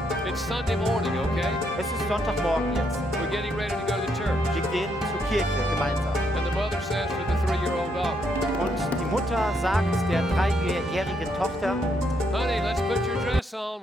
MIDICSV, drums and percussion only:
0, 0, Header, 1, 2, 480
1, 0, Start_track
1, 0, Key_signature, -3, "minor"
1, 0, Tempo, 378072
1, 131, Time_signature, 4, 2, 24, 8
1, 17001, End_track
2, 0, Start_track
2, 0, Title_t, "Drums"
2, 124, Note_on_c, 9, 70, 73
2, 127, Note_on_c, 9, 63, 33
2, 128, Note_on_c, 9, 68, 104
2, 133, Note_on_c, 9, 56, 111
2, 250, Note_off_c, 9, 70, 0
2, 254, Note_off_c, 9, 63, 0
2, 255, Note_off_c, 9, 68, 0
2, 260, Note_off_c, 9, 56, 0
2, 366, Note_on_c, 9, 63, 38
2, 367, Note_on_c, 9, 70, 31
2, 493, Note_off_c, 9, 63, 0
2, 494, Note_off_c, 9, 70, 0
2, 606, Note_on_c, 9, 63, 101
2, 610, Note_on_c, 9, 70, 30
2, 611, Note_on_c, 9, 66, 58
2, 611, Note_on_c, 9, 68, 68
2, 612, Note_on_c, 9, 56, 75
2, 733, Note_off_c, 9, 63, 0
2, 737, Note_off_c, 9, 70, 0
2, 738, Note_off_c, 9, 66, 0
2, 738, Note_off_c, 9, 68, 0
2, 739, Note_off_c, 9, 56, 0
2, 847, Note_on_c, 9, 70, 77
2, 848, Note_on_c, 9, 63, 33
2, 852, Note_on_c, 9, 68, 71
2, 854, Note_on_c, 9, 56, 69
2, 974, Note_off_c, 9, 70, 0
2, 975, Note_off_c, 9, 63, 0
2, 979, Note_off_c, 9, 68, 0
2, 981, Note_off_c, 9, 56, 0
2, 1087, Note_on_c, 9, 70, 92
2, 1092, Note_on_c, 9, 63, 36
2, 1092, Note_on_c, 9, 64, 87
2, 1094, Note_on_c, 9, 56, 105
2, 1095, Note_on_c, 9, 68, 110
2, 1214, Note_off_c, 9, 70, 0
2, 1219, Note_off_c, 9, 63, 0
2, 1219, Note_off_c, 9, 64, 0
2, 1221, Note_off_c, 9, 56, 0
2, 1222, Note_off_c, 9, 68, 0
2, 1326, Note_on_c, 9, 70, 26
2, 1336, Note_on_c, 9, 63, 36
2, 1453, Note_off_c, 9, 70, 0
2, 1463, Note_off_c, 9, 63, 0
2, 1568, Note_on_c, 9, 70, 31
2, 1573, Note_on_c, 9, 56, 68
2, 1573, Note_on_c, 9, 63, 87
2, 1576, Note_on_c, 9, 66, 87
2, 1576, Note_on_c, 9, 68, 73
2, 1695, Note_off_c, 9, 70, 0
2, 1700, Note_off_c, 9, 56, 0
2, 1700, Note_off_c, 9, 63, 0
2, 1703, Note_off_c, 9, 66, 0
2, 1703, Note_off_c, 9, 68, 0
2, 1810, Note_on_c, 9, 70, 72
2, 1811, Note_on_c, 9, 56, 66
2, 1815, Note_on_c, 9, 63, 80
2, 1815, Note_on_c, 9, 68, 94
2, 1937, Note_off_c, 9, 70, 0
2, 1938, Note_off_c, 9, 56, 0
2, 1942, Note_off_c, 9, 63, 0
2, 1942, Note_off_c, 9, 68, 0
2, 2050, Note_on_c, 9, 70, 76
2, 2051, Note_on_c, 9, 56, 100
2, 2056, Note_on_c, 9, 63, 33
2, 2177, Note_off_c, 9, 56, 0
2, 2177, Note_off_c, 9, 70, 0
2, 2183, Note_off_c, 9, 63, 0
2, 2288, Note_on_c, 9, 70, 30
2, 2296, Note_on_c, 9, 63, 36
2, 2297, Note_on_c, 9, 68, 82
2, 2415, Note_off_c, 9, 70, 0
2, 2423, Note_off_c, 9, 63, 0
2, 2424, Note_off_c, 9, 68, 0
2, 2525, Note_on_c, 9, 70, 29
2, 2533, Note_on_c, 9, 56, 75
2, 2534, Note_on_c, 9, 63, 110
2, 2540, Note_on_c, 9, 66, 56
2, 2540, Note_on_c, 9, 68, 110
2, 2652, Note_off_c, 9, 70, 0
2, 2660, Note_off_c, 9, 56, 0
2, 2661, Note_off_c, 9, 63, 0
2, 2667, Note_off_c, 9, 66, 0
2, 2667, Note_off_c, 9, 68, 0
2, 2765, Note_on_c, 9, 70, 66
2, 2777, Note_on_c, 9, 63, 39
2, 2892, Note_off_c, 9, 70, 0
2, 2904, Note_off_c, 9, 63, 0
2, 3007, Note_on_c, 9, 70, 90
2, 3014, Note_on_c, 9, 56, 103
2, 3019, Note_on_c, 9, 68, 85
2, 3024, Note_on_c, 9, 63, 37
2, 3134, Note_off_c, 9, 70, 0
2, 3141, Note_off_c, 9, 56, 0
2, 3146, Note_off_c, 9, 68, 0
2, 3151, Note_off_c, 9, 63, 0
2, 3247, Note_on_c, 9, 70, 30
2, 3261, Note_on_c, 9, 63, 37
2, 3374, Note_off_c, 9, 70, 0
2, 3388, Note_off_c, 9, 63, 0
2, 3490, Note_on_c, 9, 70, 31
2, 3495, Note_on_c, 9, 56, 72
2, 3499, Note_on_c, 9, 66, 82
2, 3499, Note_on_c, 9, 68, 94
2, 3502, Note_on_c, 9, 63, 78
2, 3617, Note_off_c, 9, 70, 0
2, 3622, Note_off_c, 9, 56, 0
2, 3626, Note_off_c, 9, 66, 0
2, 3626, Note_off_c, 9, 68, 0
2, 3629, Note_off_c, 9, 63, 0
2, 3726, Note_on_c, 9, 70, 84
2, 3742, Note_on_c, 9, 63, 79
2, 3853, Note_off_c, 9, 70, 0
2, 3869, Note_off_c, 9, 63, 0
2, 3970, Note_on_c, 9, 70, 76
2, 3973, Note_on_c, 9, 56, 90
2, 3976, Note_on_c, 9, 68, 97
2, 3981, Note_on_c, 9, 63, 35
2, 4097, Note_off_c, 9, 70, 0
2, 4100, Note_off_c, 9, 56, 0
2, 4103, Note_off_c, 9, 68, 0
2, 4108, Note_off_c, 9, 63, 0
2, 4212, Note_on_c, 9, 70, 28
2, 4218, Note_on_c, 9, 63, 36
2, 4339, Note_off_c, 9, 70, 0
2, 4345, Note_off_c, 9, 63, 0
2, 4445, Note_on_c, 9, 70, 28
2, 4454, Note_on_c, 9, 66, 65
2, 4454, Note_on_c, 9, 68, 69
2, 4455, Note_on_c, 9, 56, 64
2, 4455, Note_on_c, 9, 63, 109
2, 4572, Note_off_c, 9, 70, 0
2, 4581, Note_off_c, 9, 66, 0
2, 4581, Note_off_c, 9, 68, 0
2, 4582, Note_off_c, 9, 56, 0
2, 4582, Note_off_c, 9, 63, 0
2, 4684, Note_on_c, 9, 70, 73
2, 4692, Note_on_c, 9, 56, 75
2, 4692, Note_on_c, 9, 68, 66
2, 4695, Note_on_c, 9, 63, 37
2, 4811, Note_off_c, 9, 70, 0
2, 4819, Note_off_c, 9, 56, 0
2, 4819, Note_off_c, 9, 68, 0
2, 4822, Note_off_c, 9, 63, 0
2, 4927, Note_on_c, 9, 70, 94
2, 4928, Note_on_c, 9, 56, 101
2, 4930, Note_on_c, 9, 68, 105
2, 4938, Note_on_c, 9, 63, 34
2, 4938, Note_on_c, 9, 64, 85
2, 5054, Note_off_c, 9, 70, 0
2, 5055, Note_off_c, 9, 56, 0
2, 5057, Note_off_c, 9, 68, 0
2, 5065, Note_off_c, 9, 63, 0
2, 5065, Note_off_c, 9, 64, 0
2, 5169, Note_on_c, 9, 70, 26
2, 5178, Note_on_c, 9, 63, 38
2, 5178, Note_on_c, 9, 64, 73
2, 5296, Note_off_c, 9, 70, 0
2, 5305, Note_off_c, 9, 63, 0
2, 5305, Note_off_c, 9, 64, 0
2, 5407, Note_on_c, 9, 66, 78
2, 5407, Note_on_c, 9, 68, 82
2, 5408, Note_on_c, 9, 70, 31
2, 5411, Note_on_c, 9, 56, 71
2, 5411, Note_on_c, 9, 63, 81
2, 5534, Note_off_c, 9, 66, 0
2, 5534, Note_off_c, 9, 68, 0
2, 5535, Note_off_c, 9, 70, 0
2, 5538, Note_off_c, 9, 56, 0
2, 5538, Note_off_c, 9, 63, 0
2, 5647, Note_on_c, 9, 70, 82
2, 5648, Note_on_c, 9, 68, 95
2, 5649, Note_on_c, 9, 56, 74
2, 5649, Note_on_c, 9, 63, 82
2, 5774, Note_off_c, 9, 70, 0
2, 5775, Note_off_c, 9, 68, 0
2, 5776, Note_off_c, 9, 56, 0
2, 5776, Note_off_c, 9, 63, 0
2, 5885, Note_on_c, 9, 70, 73
2, 5887, Note_on_c, 9, 56, 99
2, 5890, Note_on_c, 9, 63, 33
2, 6012, Note_off_c, 9, 70, 0
2, 6014, Note_off_c, 9, 56, 0
2, 6017, Note_off_c, 9, 63, 0
2, 6123, Note_on_c, 9, 70, 30
2, 6126, Note_on_c, 9, 63, 39
2, 6127, Note_on_c, 9, 68, 84
2, 6250, Note_off_c, 9, 70, 0
2, 6253, Note_off_c, 9, 63, 0
2, 6254, Note_off_c, 9, 68, 0
2, 6363, Note_on_c, 9, 63, 108
2, 6364, Note_on_c, 9, 70, 28
2, 6365, Note_on_c, 9, 66, 60
2, 6365, Note_on_c, 9, 68, 107
2, 6369, Note_on_c, 9, 56, 72
2, 6490, Note_off_c, 9, 63, 0
2, 6491, Note_off_c, 9, 70, 0
2, 6492, Note_off_c, 9, 66, 0
2, 6492, Note_off_c, 9, 68, 0
2, 6496, Note_off_c, 9, 56, 0
2, 6602, Note_on_c, 9, 70, 64
2, 6608, Note_on_c, 9, 63, 37
2, 6729, Note_off_c, 9, 70, 0
2, 6735, Note_off_c, 9, 63, 0
2, 6843, Note_on_c, 9, 70, 88
2, 6844, Note_on_c, 9, 56, 114
2, 6846, Note_on_c, 9, 68, 81
2, 6850, Note_on_c, 9, 63, 34
2, 6970, Note_off_c, 9, 56, 0
2, 6970, Note_off_c, 9, 70, 0
2, 6973, Note_off_c, 9, 68, 0
2, 6977, Note_off_c, 9, 63, 0
2, 7087, Note_on_c, 9, 70, 28
2, 7089, Note_on_c, 9, 63, 37
2, 7214, Note_off_c, 9, 70, 0
2, 7216, Note_off_c, 9, 63, 0
2, 7323, Note_on_c, 9, 63, 86
2, 7324, Note_on_c, 9, 66, 74
2, 7324, Note_on_c, 9, 68, 97
2, 7325, Note_on_c, 9, 56, 64
2, 7328, Note_on_c, 9, 70, 31
2, 7450, Note_off_c, 9, 63, 0
2, 7451, Note_off_c, 9, 66, 0
2, 7451, Note_off_c, 9, 68, 0
2, 7452, Note_off_c, 9, 56, 0
2, 7455, Note_off_c, 9, 70, 0
2, 7564, Note_on_c, 9, 63, 80
2, 7566, Note_on_c, 9, 70, 76
2, 7691, Note_off_c, 9, 63, 0
2, 7693, Note_off_c, 9, 70, 0
2, 7804, Note_on_c, 9, 56, 95
2, 7805, Note_on_c, 9, 68, 117
2, 7806, Note_on_c, 9, 70, 79
2, 7814, Note_on_c, 9, 63, 38
2, 7931, Note_off_c, 9, 56, 0
2, 7932, Note_off_c, 9, 68, 0
2, 7933, Note_off_c, 9, 70, 0
2, 7941, Note_off_c, 9, 63, 0
2, 8046, Note_on_c, 9, 70, 28
2, 8173, Note_off_c, 9, 70, 0
2, 8285, Note_on_c, 9, 63, 109
2, 8286, Note_on_c, 9, 56, 73
2, 8286, Note_on_c, 9, 66, 66
2, 8286, Note_on_c, 9, 68, 73
2, 8286, Note_on_c, 9, 70, 30
2, 8412, Note_off_c, 9, 63, 0
2, 8413, Note_off_c, 9, 56, 0
2, 8413, Note_off_c, 9, 66, 0
2, 8413, Note_off_c, 9, 68, 0
2, 8413, Note_off_c, 9, 70, 0
2, 8524, Note_on_c, 9, 70, 74
2, 8525, Note_on_c, 9, 68, 67
2, 8526, Note_on_c, 9, 56, 77
2, 8526, Note_on_c, 9, 63, 38
2, 8651, Note_off_c, 9, 70, 0
2, 8652, Note_off_c, 9, 68, 0
2, 8653, Note_off_c, 9, 56, 0
2, 8653, Note_off_c, 9, 63, 0
2, 8763, Note_on_c, 9, 68, 107
2, 8764, Note_on_c, 9, 56, 100
2, 8766, Note_on_c, 9, 70, 80
2, 8772, Note_on_c, 9, 63, 34
2, 8772, Note_on_c, 9, 64, 91
2, 8890, Note_off_c, 9, 68, 0
2, 8891, Note_off_c, 9, 56, 0
2, 8893, Note_off_c, 9, 70, 0
2, 8899, Note_off_c, 9, 63, 0
2, 8899, Note_off_c, 9, 64, 0
2, 9005, Note_on_c, 9, 70, 29
2, 9010, Note_on_c, 9, 63, 39
2, 9132, Note_off_c, 9, 70, 0
2, 9137, Note_off_c, 9, 63, 0
2, 9244, Note_on_c, 9, 70, 28
2, 9245, Note_on_c, 9, 63, 84
2, 9246, Note_on_c, 9, 66, 85
2, 9246, Note_on_c, 9, 68, 85
2, 9250, Note_on_c, 9, 56, 74
2, 9371, Note_off_c, 9, 70, 0
2, 9372, Note_off_c, 9, 63, 0
2, 9373, Note_off_c, 9, 66, 0
2, 9373, Note_off_c, 9, 68, 0
2, 9377, Note_off_c, 9, 56, 0
2, 9482, Note_on_c, 9, 68, 111
2, 9484, Note_on_c, 9, 70, 80
2, 9485, Note_on_c, 9, 63, 92
2, 9488, Note_on_c, 9, 56, 66
2, 9609, Note_off_c, 9, 68, 0
2, 9611, Note_off_c, 9, 70, 0
2, 9612, Note_off_c, 9, 63, 0
2, 9615, Note_off_c, 9, 56, 0
2, 9721, Note_on_c, 9, 70, 89
2, 9729, Note_on_c, 9, 56, 98
2, 9848, Note_off_c, 9, 70, 0
2, 9856, Note_off_c, 9, 56, 0
2, 9963, Note_on_c, 9, 63, 33
2, 9965, Note_on_c, 9, 68, 93
2, 9965, Note_on_c, 9, 70, 30
2, 10090, Note_off_c, 9, 63, 0
2, 10092, Note_off_c, 9, 68, 0
2, 10092, Note_off_c, 9, 70, 0
2, 10202, Note_on_c, 9, 63, 107
2, 10202, Note_on_c, 9, 70, 31
2, 10208, Note_on_c, 9, 66, 60
2, 10208, Note_on_c, 9, 68, 102
2, 10216, Note_on_c, 9, 56, 70
2, 10329, Note_off_c, 9, 63, 0
2, 10329, Note_off_c, 9, 70, 0
2, 10335, Note_off_c, 9, 66, 0
2, 10335, Note_off_c, 9, 68, 0
2, 10343, Note_off_c, 9, 56, 0
2, 10442, Note_on_c, 9, 70, 76
2, 10444, Note_on_c, 9, 63, 36
2, 10451, Note_on_c, 9, 65, 73
2, 10569, Note_off_c, 9, 70, 0
2, 10571, Note_off_c, 9, 63, 0
2, 10578, Note_off_c, 9, 65, 0
2, 10608, Note_on_c, 9, 65, 88
2, 10679, Note_on_c, 9, 63, 34
2, 10681, Note_on_c, 9, 70, 83
2, 10689, Note_on_c, 9, 68, 77
2, 10690, Note_on_c, 9, 56, 104
2, 10690, Note_on_c, 9, 60, 90
2, 10735, Note_off_c, 9, 65, 0
2, 10772, Note_on_c, 9, 65, 86
2, 10806, Note_off_c, 9, 63, 0
2, 10808, Note_off_c, 9, 70, 0
2, 10816, Note_off_c, 9, 68, 0
2, 10817, Note_off_c, 9, 56, 0
2, 10817, Note_off_c, 9, 60, 0
2, 10850, Note_on_c, 9, 60, 80
2, 10899, Note_off_c, 9, 65, 0
2, 10921, Note_on_c, 9, 63, 38
2, 10923, Note_on_c, 9, 70, 26
2, 10929, Note_on_c, 9, 66, 95
2, 10977, Note_off_c, 9, 60, 0
2, 11006, Note_on_c, 9, 60, 83
2, 11048, Note_off_c, 9, 63, 0
2, 11050, Note_off_c, 9, 70, 0
2, 11056, Note_off_c, 9, 66, 0
2, 11087, Note_on_c, 9, 66, 80
2, 11133, Note_off_c, 9, 60, 0
2, 11155, Note_on_c, 9, 63, 80
2, 11161, Note_on_c, 9, 70, 29
2, 11165, Note_on_c, 9, 68, 102
2, 11169, Note_on_c, 9, 56, 68
2, 11214, Note_off_c, 9, 66, 0
2, 11282, Note_off_c, 9, 63, 0
2, 11288, Note_off_c, 9, 70, 0
2, 11292, Note_off_c, 9, 68, 0
2, 11296, Note_off_c, 9, 56, 0
2, 11328, Note_on_c, 9, 61, 109
2, 11396, Note_on_c, 9, 63, 80
2, 11403, Note_on_c, 9, 66, 70
2, 11404, Note_on_c, 9, 70, 77
2, 11455, Note_off_c, 9, 61, 0
2, 11491, Note_on_c, 9, 61, 83
2, 11523, Note_off_c, 9, 63, 0
2, 11530, Note_off_c, 9, 66, 0
2, 11531, Note_off_c, 9, 70, 0
2, 11567, Note_on_c, 9, 66, 89
2, 11618, Note_off_c, 9, 61, 0
2, 11642, Note_on_c, 9, 63, 34
2, 11644, Note_on_c, 9, 70, 81
2, 11650, Note_on_c, 9, 56, 94
2, 11650, Note_on_c, 9, 68, 107
2, 11694, Note_off_c, 9, 66, 0
2, 11769, Note_off_c, 9, 63, 0
2, 11771, Note_off_c, 9, 70, 0
2, 11777, Note_off_c, 9, 56, 0
2, 11777, Note_off_c, 9, 68, 0
2, 11882, Note_on_c, 9, 63, 34
2, 11885, Note_on_c, 9, 70, 28
2, 12009, Note_off_c, 9, 63, 0
2, 12012, Note_off_c, 9, 70, 0
2, 12124, Note_on_c, 9, 63, 96
2, 12127, Note_on_c, 9, 56, 68
2, 12127, Note_on_c, 9, 70, 28
2, 12128, Note_on_c, 9, 66, 61
2, 12128, Note_on_c, 9, 68, 65
2, 12251, Note_off_c, 9, 63, 0
2, 12254, Note_off_c, 9, 56, 0
2, 12254, Note_off_c, 9, 70, 0
2, 12255, Note_off_c, 9, 66, 0
2, 12255, Note_off_c, 9, 68, 0
2, 12365, Note_on_c, 9, 70, 69
2, 12366, Note_on_c, 9, 68, 68
2, 12370, Note_on_c, 9, 56, 73
2, 12371, Note_on_c, 9, 63, 39
2, 12492, Note_off_c, 9, 70, 0
2, 12493, Note_off_c, 9, 68, 0
2, 12497, Note_off_c, 9, 56, 0
2, 12498, Note_off_c, 9, 63, 0
2, 12603, Note_on_c, 9, 68, 100
2, 12605, Note_on_c, 9, 63, 34
2, 12605, Note_on_c, 9, 64, 86
2, 12607, Note_on_c, 9, 56, 96
2, 12609, Note_on_c, 9, 70, 90
2, 12730, Note_off_c, 9, 68, 0
2, 12732, Note_off_c, 9, 63, 0
2, 12732, Note_off_c, 9, 64, 0
2, 12734, Note_off_c, 9, 56, 0
2, 12735, Note_off_c, 9, 70, 0
2, 12846, Note_on_c, 9, 63, 37
2, 12846, Note_on_c, 9, 64, 70
2, 12848, Note_on_c, 9, 70, 26
2, 12973, Note_off_c, 9, 63, 0
2, 12973, Note_off_c, 9, 64, 0
2, 12975, Note_off_c, 9, 70, 0
2, 13084, Note_on_c, 9, 66, 82
2, 13084, Note_on_c, 9, 68, 78
2, 13087, Note_on_c, 9, 63, 81
2, 13089, Note_on_c, 9, 70, 27
2, 13091, Note_on_c, 9, 56, 70
2, 13211, Note_off_c, 9, 66, 0
2, 13211, Note_off_c, 9, 68, 0
2, 13214, Note_off_c, 9, 63, 0
2, 13216, Note_off_c, 9, 70, 0
2, 13218, Note_off_c, 9, 56, 0
2, 13324, Note_on_c, 9, 68, 100
2, 13326, Note_on_c, 9, 63, 89
2, 13328, Note_on_c, 9, 70, 80
2, 13330, Note_on_c, 9, 56, 64
2, 13451, Note_off_c, 9, 68, 0
2, 13453, Note_off_c, 9, 63, 0
2, 13455, Note_off_c, 9, 70, 0
2, 13457, Note_off_c, 9, 56, 0
2, 13567, Note_on_c, 9, 63, 32
2, 13567, Note_on_c, 9, 70, 79
2, 13570, Note_on_c, 9, 56, 111
2, 13694, Note_off_c, 9, 63, 0
2, 13694, Note_off_c, 9, 70, 0
2, 13697, Note_off_c, 9, 56, 0
2, 13807, Note_on_c, 9, 68, 80
2, 13808, Note_on_c, 9, 70, 26
2, 13811, Note_on_c, 9, 63, 35
2, 13934, Note_off_c, 9, 68, 0
2, 13935, Note_off_c, 9, 70, 0
2, 13938, Note_off_c, 9, 63, 0
2, 14045, Note_on_c, 9, 66, 58
2, 14045, Note_on_c, 9, 68, 96
2, 14048, Note_on_c, 9, 70, 29
2, 14053, Note_on_c, 9, 63, 102
2, 14054, Note_on_c, 9, 56, 68
2, 14172, Note_off_c, 9, 66, 0
2, 14172, Note_off_c, 9, 68, 0
2, 14175, Note_off_c, 9, 70, 0
2, 14180, Note_off_c, 9, 63, 0
2, 14181, Note_off_c, 9, 56, 0
2, 14287, Note_on_c, 9, 70, 70
2, 14291, Note_on_c, 9, 63, 38
2, 14414, Note_off_c, 9, 70, 0
2, 14418, Note_off_c, 9, 63, 0
2, 14525, Note_on_c, 9, 68, 78
2, 14527, Note_on_c, 9, 63, 37
2, 14528, Note_on_c, 9, 70, 90
2, 14529, Note_on_c, 9, 56, 109
2, 14652, Note_off_c, 9, 68, 0
2, 14654, Note_off_c, 9, 63, 0
2, 14655, Note_off_c, 9, 56, 0
2, 14655, Note_off_c, 9, 70, 0
2, 14771, Note_on_c, 9, 70, 30
2, 14774, Note_on_c, 9, 63, 36
2, 14897, Note_off_c, 9, 70, 0
2, 14901, Note_off_c, 9, 63, 0
2, 15007, Note_on_c, 9, 66, 85
2, 15007, Note_on_c, 9, 68, 108
2, 15011, Note_on_c, 9, 56, 67
2, 15011, Note_on_c, 9, 63, 80
2, 15012, Note_on_c, 9, 70, 33
2, 15134, Note_off_c, 9, 66, 0
2, 15134, Note_off_c, 9, 68, 0
2, 15138, Note_off_c, 9, 56, 0
2, 15138, Note_off_c, 9, 63, 0
2, 15139, Note_off_c, 9, 70, 0
2, 15249, Note_on_c, 9, 63, 92
2, 15250, Note_on_c, 9, 70, 77
2, 15375, Note_off_c, 9, 63, 0
2, 15377, Note_off_c, 9, 70, 0
2, 15489, Note_on_c, 9, 68, 100
2, 15490, Note_on_c, 9, 56, 107
2, 15490, Note_on_c, 9, 70, 92
2, 15492, Note_on_c, 9, 63, 31
2, 15616, Note_off_c, 9, 68, 0
2, 15617, Note_off_c, 9, 56, 0
2, 15617, Note_off_c, 9, 70, 0
2, 15619, Note_off_c, 9, 63, 0
2, 15730, Note_on_c, 9, 63, 33
2, 15733, Note_on_c, 9, 70, 33
2, 15857, Note_off_c, 9, 63, 0
2, 15860, Note_off_c, 9, 70, 0
2, 15964, Note_on_c, 9, 56, 74
2, 15970, Note_on_c, 9, 66, 64
2, 15970, Note_on_c, 9, 68, 74
2, 15971, Note_on_c, 9, 70, 28
2, 15972, Note_on_c, 9, 63, 111
2, 16091, Note_off_c, 9, 56, 0
2, 16097, Note_off_c, 9, 66, 0
2, 16097, Note_off_c, 9, 68, 0
2, 16098, Note_off_c, 9, 70, 0
2, 16099, Note_off_c, 9, 63, 0
2, 16209, Note_on_c, 9, 56, 70
2, 16211, Note_on_c, 9, 68, 63
2, 16211, Note_on_c, 9, 70, 73
2, 16217, Note_on_c, 9, 63, 35
2, 16336, Note_off_c, 9, 56, 0
2, 16338, Note_off_c, 9, 68, 0
2, 16338, Note_off_c, 9, 70, 0
2, 16344, Note_off_c, 9, 63, 0
2, 16450, Note_on_c, 9, 68, 114
2, 16451, Note_on_c, 9, 56, 115
2, 16451, Note_on_c, 9, 70, 89
2, 16461, Note_on_c, 9, 63, 34
2, 16461, Note_on_c, 9, 64, 91
2, 16577, Note_off_c, 9, 68, 0
2, 16578, Note_off_c, 9, 56, 0
2, 16578, Note_off_c, 9, 70, 0
2, 16588, Note_off_c, 9, 63, 0
2, 16588, Note_off_c, 9, 64, 0
2, 16692, Note_on_c, 9, 70, 26
2, 16699, Note_on_c, 9, 63, 37
2, 16699, Note_on_c, 9, 64, 75
2, 16819, Note_off_c, 9, 70, 0
2, 16826, Note_off_c, 9, 63, 0
2, 16826, Note_off_c, 9, 64, 0
2, 16929, Note_on_c, 9, 70, 29
2, 16931, Note_on_c, 9, 56, 73
2, 16932, Note_on_c, 9, 63, 88
2, 16936, Note_on_c, 9, 66, 79
2, 16936, Note_on_c, 9, 68, 78
2, 17001, Note_off_c, 9, 56, 0
2, 17001, Note_off_c, 9, 63, 0
2, 17001, Note_off_c, 9, 66, 0
2, 17001, Note_off_c, 9, 68, 0
2, 17001, Note_off_c, 9, 70, 0
2, 17001, End_track
0, 0, End_of_file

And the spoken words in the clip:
It's Sunday morning, okay? Es ist Sonntagmorgen jetzt. We're getting ready to go to church. Wir gehen zur Kirche gemeinsam. And the mother says to the three year old daughter, Und die Mutter sagt der dreijährigen Tochter, Honey, let's put your dress on.